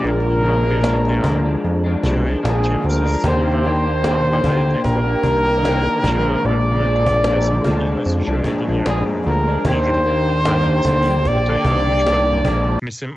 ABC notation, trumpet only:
X:1
M:4/4
L:1/8
Q:"Swing 16ths" 1/4=75
K:Eb
V:1 name="Trumpet"
B4 z2 A B | c4 B4 | d4 z2 A B | c4 d4 |]